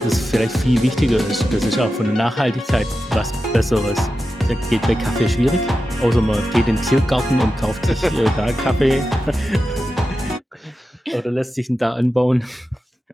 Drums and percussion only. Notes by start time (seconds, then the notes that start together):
0.01 closed hi-hat, shaker
0.12 kick, snare, closed hi-hat, shaker
0.23 closed hi-hat
0.34 snare, open hi-hat, shaker
0.44 closed hi-hat, shaker
0.55 kick, snare, closed hi-hat, shaker
0.66 closed hi-hat
0.76 snare, open hi-hat, shaker
0.87 closed hi-hat, shaker
0.98 kick, snare, closed hi-hat, shaker
1.08 snare, closed hi-hat
1.19 snare, open hi-hat, shaker
1.29 snare, shaker
1.41 kick, snare, closed hi-hat, shaker
1.51 snare, closed hi-hat
1.62 snare, open hi-hat, shaker
1.72 snare, closed hi-hat, shaker
2.69 kick, closed hi-hat, crash, shaker
2.80 closed hi-hat
2.90 open hi-hat, shaker
3.01 closed hi-hat, shaker
3.12 kick, clap, closed hi-hat, shaker
3.33 open hi-hat, shaker
3.44 closed hi-hat, shaker
3.55 kick, closed hi-hat, shaker
3.65 closed hi-hat
3.76 open hi-hat, shaker
3.87 closed hi-hat, shaker
3.98 kick, clap, closed hi-hat, shaker
4.19 open hi-hat, shaker
4.30 closed hi-hat, shaker
4.41 kick, closed hi-hat, shaker
4.51 closed hi-hat
4.62 open hi-hat, shaker
4.73 clap, closed hi-hat, shaker
4.83 kick, clap, closed hi-hat, shaker
5.05 open hi-hat, shaker
5.16 closed hi-hat, shaker
5.26 kick, closed hi-hat, shaker
5.37 closed hi-hat
5.47 open hi-hat, shaker
5.58 closed hi-hat, shaker
5.69 kick, clap, closed hi-hat, shaker
5.91 open hi-hat, shaker
6.01 closed hi-hat, shaker
6.11 kick, closed hi-hat, shaker
6.23 closed hi-hat
6.33 open hi-hat, shaker
6.44 closed hi-hat, shaker
6.55 kick, clap, closed hi-hat, shaker
6.76 open hi-hat, shaker
6.87 closed hi-hat, shaker
6.98 kick, closed hi-hat, shaker
7.09 closed hi-hat
7.19 open hi-hat, shaker
7.30 closed hi-hat, shaker
7.40 kick, clap, closed hi-hat, shaker
7.62 open hi-hat, shaker
7.73 closed hi-hat, shaker
7.83 kick, closed hi-hat, shaker
7.94 closed hi-hat
8.04 open hi-hat, shaker
8.15 clap, closed hi-hat, shaker
8.26 kick, clap, closed hi-hat, shaker
8.48 open hi-hat, shaker
8.58 closed hi-hat, shaker
8.69 kick, closed hi-hat, shaker
8.80 closed hi-hat
8.90 open hi-hat, shaker
9.01 closed hi-hat, shaker
9.12 kick, clap, closed hi-hat, shaker
9.23 closed hi-hat
9.33 open hi-hat, shaker
9.44 closed hi-hat, shaker
9.54 kick, closed hi-hat, ride, shaker
9.65 closed hi-hat
9.76 open hi-hat, ride, shaker
9.87 closed hi-hat, shaker
9.98 kick, clap, closed hi-hat, ride, shaker
10.19 open hi-hat, ride, shaker
10.30 closed hi-hat, shaker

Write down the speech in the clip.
Das vielleicht viel wichtiger ja. ist. Das ist auch von der Nachhaltigkeit was Besseres geht bei Kaffee schwierig. Außer man geht in den Tiergarten und kauft sich äh, da Kaffee. Oder lässt sich ihn da anbauen.